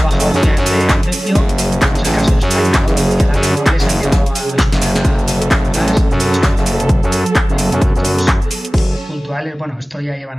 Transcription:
Already playing: string section F#3 C#4 A4
0.11 fm bass F#1, closed hi-hat, ride, shaker
0.19 open hi-hat, ride, shaker
0.34 fm bass F#2, snare, shaker
0.43 kick, closed hi-hat, ride, shaker
0.57 fm bass F#2, snare, closed hi-hat, shaker
0.66 open hi-hat, ride, shaker
0.80 shaker
0.88 kick, snare, clap, closed hi-hat, ride, shaker
1.02 snare, closed hi-hat, shaker
1.12 open hi-hat, ride, shaker
1.26 shaker
1.35 fm bass F#1, string section G#4, kick, closed hi-hat, ride, shaker
1.49 closed hi-hat, ride, shaker
1.58 snare, open hi-hat, ride, shaker
1.72 closed hi-hat, shaker
1.81 fm bass F#1, kick, snare, clap, closed hi-hat, ride, shaker
1.95 closed hi-hat, shaker
2.04 fm bass A1, snare, open hi-hat, ride, shaker
2.19 snare, shaker
2.28 kick, closed hi-hat, ride, shaker
2.41 fm bass F#2, closed hi-hat, shaker
2.51 open hi-hat, ride, shaker
2.65 shaker
2.73 kick, snare, clap, closed hi-hat, ride, shaker
2.87 fm bass F#1, snare, closed hi-hat, shaker
2.97 open hi-hat, ride, shaker
3.11 shaker
3.19 kick, closed hi-hat, ride, shaker
3.34 fm bass F#2, closed hi-hat, shaker
3.43 snare, open hi-hat, ride, shaker
3.57 closed hi-hat, shaker
3.66 kick, clap, closed hi-hat, ride, shaker
3.80 fm bass F#1, snare, closed hi-hat, ride, shaker
3.89 open hi-hat, shaker
4.03 fm bass F#1, closed hi-hat, ride, shaker
4.12 kick, snare, closed hi-hat, ride, shaker
4.26 closed hi-hat, shaker
4.35 open hi-hat, ride, shaker
4.49 closed hi-hat, shaker
4.59 kick, snare, clap, closed hi-hat, ride, shaker
4.72 fm bass F#1, snare, closed hi-hat, shaker
4.82 snare, open hi-hat, ride, shaker
4.96 snare, closed hi-hat, shaker
5.05 fm bass F#1, string section F#3 C#4 A4, kick, closed hi-hat, ride, shaker
5.18 ride, shaker
5.27 snare, open hi-hat, ride, shaker
5.42 closed hi-hat, shaker
5.51 fm bass F#1, kick, snare, clap, closed hi-hat, ride, shaker
5.65 shaker
5.74 fm bass A1, open hi-hat, ride, shaker
5.88 snare, closed hi-hat, shaker
5.97 kick, closed hi-hat, ride, shaker
6.11 fm bass F#2, shaker
6.20 open hi-hat, ride, shaker
6.34 closed hi-hat, shaker
6.43 kick, snare, clap, closed hi-hat, ride, shaker
6.57 fm bass F#1, snare, shaker
6.65 open hi-hat, ride, shaker
6.80 closed hi-hat, shaker
6.89 string section B3, kick, closed hi-hat, shaker
7.03 fm bass F#2, shaker
7.12 open hi-hat, shaker
7.26 closed hi-hat, shaker
7.35 kick, clap, closed hi-hat, shaker
7.49 fm bass F#1, shaker
7.58 open hi-hat, shaker
7.72 fm bass F#2, closed hi-hat, shaker
7.82 kick, closed hi-hat, shaker
7.95 fm bass F#2, shaker
8.05 open hi-hat, shaker
8.19 closed hi-hat, shaker
8.28 kick, clap, closed hi-hat, shaker
8.42 shaker
8.51 open hi-hat, shaker
8.65 closed hi-hat, shaker
8.74 fm bass F#1, string section F#3 C#4 A4, kick, crash

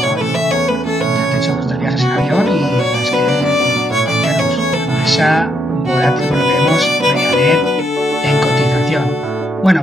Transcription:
0.02 upright piano A2, flute C#5, fiddle C#5
0.16 flute A4, fiddle B4
0.21 upright piano E3 A3 C#4, fiddle A4
0.35 upright piano E3 A3 C#4, fiddle E5, flute E5
0.51 upright piano E2, fiddle C#5, flute C#5
0.68 upright piano E3 A3 C#4, fiddle B4, flute B4
0.85 upright piano E3 A3 C#4, flute A4, fiddle A4
1.00 upright piano A2, flute C#5, fiddle C#5
1.17 upright piano E3 A3 C#4
1.33 upright piano E3 A3 C#4
1.49 upright piano E2
1.66 upright piano E3 A3 C#4
1.81 upright piano E3 A3 C#4
1.97 upright piano B2, flute F#4, fiddle F#4
2.14 upright piano F#3 B3 D4, flute B4, fiddle B4
2.29 upright piano F#3 B3 D4, fiddle A4, flute A4
2.44 upright piano F#2, fiddle B4, flute B4
2.59 upright piano F#3 B3 D4, flute B4
2.70 flute B4
2.77 upright piano F#3 B3 D4, fiddle C#5, flute C#5
2.94 upright piano B2, fiddle D5, flute D5
3.11 upright piano F#3 B3 D4, fiddle B4, flute B4
3.26 upright piano F#3 B3 D4, fiddle D5
3.41 upright piano F#2, flute D5, fiddle D5
3.60 upright piano F#3 B3 D4
3.75 upright piano F#3 B3 D4
3.90 upright piano A2, fiddle C#5, flute C#5
4.08 upright piano E3 A3 C#4, fiddle D5, flute D5
4.24 upright piano E3 A3 C#4, fiddle E5, flute E5
4.39 upright piano E2, fiddle C#5, flute C#5
4.57 upright piano E3 A3 C#4, fiddle C#5, flute C#5
4.72 upright piano E3 A3 C#4, fiddle A4, flute A4
4.88 upright piano A2, fiddle A4, flute A4
5.05 upright piano E3 A3 C#4
5.21 upright piano E3 A3 C#4, flute G4
5.36 upright piano E2
5.53 upright piano E3 A3 C#4
5.69 upright piano E3 A3 C#4
5.84 upright piano B2, fiddle F#4, flute F#4
6.02 upright piano F#3 B3 D4, fiddle B4
6.18 upright piano F#3 B3 D4, flute A4, fiddle A4
6.32 upright piano F#2, fiddle B4, flute B4
6.51 upright piano F#3 B3 D4
6.66 upright piano F#3 B3 D4, fiddle C#5
6.81 upright piano B2, fiddle D5, flute D5
6.99 upright piano F#3 B3 D4, flute B4, fiddle B4
7.13 upright piano F#3 B3 D4, fiddle D5, flute D5 E5
7.29 upright piano F#2, flute B4, fiddle B4
7.47 upright piano F#3 B3 D4
7.62 upright piano F#3 B3 D4, flute B4, fiddle B4
7.77 upright piano D3, fiddle A4, flute A4
7.96 upright piano A3 D4 F#4
8.11 upright piano A3 D4 F#4
8.26 upright piano A2
8.43 upright piano A3 D4 F#4
8.59 upright piano A3 D4 F#4
8.75 upright piano D3
8.92 upright piano A3 D4 F#4
9.07 upright piano A3 D4 F#4
9.23 upright piano A2
9.41 upright piano A3 D4 F#4
9.57 upright piano A3 D4 F#4

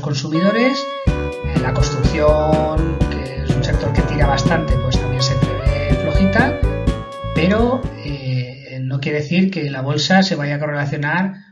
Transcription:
0.35 alto saxophone C#5
1.07 baritone saxophone D2, fingered electric bass D2, upright piano D4 F#4 B4, alto saxophone B4, kick, snare, closed hi-hat
1.32 closed hi-hat
1.44 fingered electric bass D2
1.55 fingered electric bass A1, clean electric guitar B3 F#4 B4 D5, alto saxophone A4, snare, closed hi-hat
1.80 baritone saxophone F#2, fingered electric bass D3, kick, closed hi-hat
2.03 fingered electric bass D2, baritone saxophone A2, upright piano D4 F#4 B4, alto saxophone B4, kick, snare, closed hi-hat
2.27 fingered electric bass D2, upright piano D4 F#4 B4, kick, closed hi-hat
2.40 alto saxophone A4
2.52 baritone saxophone A2, clean electric guitar B3 F#4 B4 D5, snare, closed hi-hat
2.70 alto saxophone C#5
2.76 fingered electric bass C#2, baritone saxophone F#2, alto saxophone B4, kick, closed hi-hat
3.00 fingered electric bass D2, baritone saxophone D2, upright piano D4 F#4 B4, kick, snare, closed hi-hat
3.26 closed hi-hat
3.37 fingered electric bass D2
3.49 fingered electric bass A1, clean electric guitar B3 F#4 B4 D5, snare, closed hi-hat
3.61 clean electric guitar E4 C#5
3.73 baritone saxophone F#2, clean electric guitar D4 B4, kick, closed hi-hat
3.85 fingered electric bass A2, clean electric guitar C#4 A4
3.97 fingered electric bass A1, baritone saxophone F#2, upright piano D4 F#4 B4, clean electric guitar E4, kick, snare, closed hi-hat
4.10 clean electric guitar A3 F#4
4.21 fingered electric bass A1, upright piano D4 F#4 A#4, alto saxophone C#5, kick, closed hi-hat
4.28 upright piano B4
4.46 clean electric guitar B3 F#4 B4 D5, snare, closed hi-hat
4.70 fingered electric bass F#1, kick, closed hi-hat
4.93 fingered electric bass G1, baritone saxophone G2, upright piano F#4 G4 A#4, alto saxophone B4, kick, snare, closed hi-hat
5.00 upright piano B4
5.19 alto saxophone C#5, closed hi-hat
5.30 fingered electric bass G1
5.42 clean electric guitar D4 F#4 B4 D5, snare, closed hi-hat
5.60 alto saxophone E5
5.66 fingered electric bass F#1, baritone saxophone A2, alto saxophone D5, kick, closed hi-hat
5.90 fingered electric bass F#2, baritone saxophone B2, upright piano F#4 G4 D5, kick, snare, closed hi-hat
6.15 fingered electric bass F#1, upright piano F#4 G4 B4, kick, closed hi-hat
6.38 baritone saxophone B2, clean electric guitar D4 F#4 B4 D5, snare, closed hi-hat
6.62 fingered electric bass A1, baritone saxophone G2, upright piano G4 A4 B4, alto saxophone B4, kick, closed hi-hat
6.69 upright piano C#5
6.87 baritone saxophone A2, alto saxophone C#5, kick, snare, closed hi-hat
7.12 closed hi-hat
7.24 fingered electric bass A1
7.35 fingered electric bass E2, clean electric guitar A3 E4 G4 C#5, snare, closed hi-hat
7.59 baritone saxophone F#2, fingered electric bass A2, kick, closed hi-hat
7.83 baritone saxophone G2, fingered electric bass A2, clean electric guitar C#4 A4, upright piano G4 A4 C#5, kick, snare, closed hi-hat
7.96 clean electric guitar B4
8.07 fingered electric bass A1, clean electric guitar C#4 A4, upright piano G4 A4 C#5, kick, closed hi-hat
8.21 clean electric guitar B3 G4
8.33 fingered electric bass A1, clean electric guitar A3 E4 F#4 G4 C#5, snare
8.46 clean electric guitar G3 E4
8.57 fingered electric bass G1, snare
8.70 snare

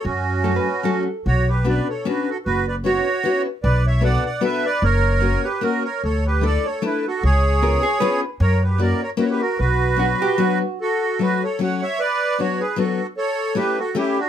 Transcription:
0.04 upright bass F#2, accordion C#4 F#4
0.44 steel-string acoustic guitar F#3 A3 C#4 F#4, hollow-body jazz guitar A4
0.56 hollow-body jazz guitar B4
0.83 steel-string acoustic guitar F#3 A3 C#4 F#4, hollow-body jazz guitar A4
1.26 upright bass B1, accordion F#4 C#5
1.49 accordion G4 B4
1.64 steel-string acoustic guitar B3 C#4 D4 F#4, accordion B4 D5
1.89 accordion A4 C#5
2.05 steel-string acoustic guitar B3 C#4 D4 F#4, accordion F#4 B4
2.29 accordion F#4 A4
2.46 upright bass F#1, accordion F#4 B4
2.67 accordion B4 D5
2.84 steel-string acoustic guitar B3 C#4 E4 F#4, accordion F#4 C#5
3.23 steel-string acoustic guitar B3 C#4 E4 F#4
3.63 upright bass B1, accordion B4 D5
3.87 accordion C#5 E5
4.01 steel-string acoustic guitar B3 D4 F#4 A4, accordion D5 F#5
4.25 accordion D5 F#5
4.41 steel-string acoustic guitar B3 D4 F#4 A4, accordion B4 E5
4.66 accordion B4 D5
4.82 upright bass F#1, accordion A#4 C#5
5.20 steel-string acoustic guitar A#3 C#4 F#4 A#4
5.44 accordion G4 B4
5.61 steel-string acoustic guitar A#3 C#4 F#4 A#4, accordion F#4 A#4
5.84 accordion A#4 C#5
6.04 upright bass D2, accordion A4 C#5
6.26 accordion G4 B4
6.41 steel-string acoustic guitar A3 D4 E4 A4, accordion D5
6.45 accordion A4
6.66 accordion A4 C#5
6.82 steel-string acoustic guitar A3 D4 E4 A4, accordion E4 B4
7.07 accordion F#4 A4
7.23 upright bass C#2, accordion G#4 C#5
7.61 steel-string acoustic guitar B3 C#4 F4 G#4, hollow-body jazz guitar A#4
7.83 hollow-body jazz guitar G#4
8.00 steel-string acoustic guitar B3 C#4 F4 G#4, hollow-body jazz guitar B4
8.40 upright bass F#2, accordion A#4 C#5
8.63 accordion G4 B4
8.78 steel-string acoustic guitar A#3 C#4 E4 F#4, accordion A#4 D5
9.02 accordion A#4 C#5
9.17 steel-string acoustic guitar A#3 C#4 E4 F#4, accordion F#4 B4
9.25 accordion C#5
9.30 accordion G4 B4
9.40 accordion F#4 A#4
9.59 upright bass B1, accordion F#4 B4
9.96 steel-string acoustic guitar F#3 B3 D4 F#4, hollow-body jazz guitar F#4
10.22 hollow-body jazz guitar G4
10.38 steel-string acoustic guitar F#3 B3 D4 F#4, hollow-body jazz guitar F#4
10.81 accordion F#4 A4
11.19 steel-string acoustic guitar F#3 A3 C#4 F#4, accordion F#4 B4
11.44 accordion A4 C#5
11.59 steel-string acoustic guitar F#3 A3 C#4 F#4, accordion C#5 F#5
11.82 accordion C#5 E5
12.00 accordion B4 D5
12.39 steel-string acoustic guitar F#3 B3 D4 F#4, accordion F#4 C#5
12.60 accordion G#4 B4
12.76 steel-string acoustic guitar F#3 B3 D4 F#4, accordion F#4 A4
13.17 accordion A4 C#5
13.55 steel-string acoustic guitar A3 C#4 E4 G4, accordion G4 B4
13.79 accordion F#4 A4
13.95 steel-string acoustic guitar A3 C#4 E4 G4, accordion E4 G4
14.19 accordion D4 F#4

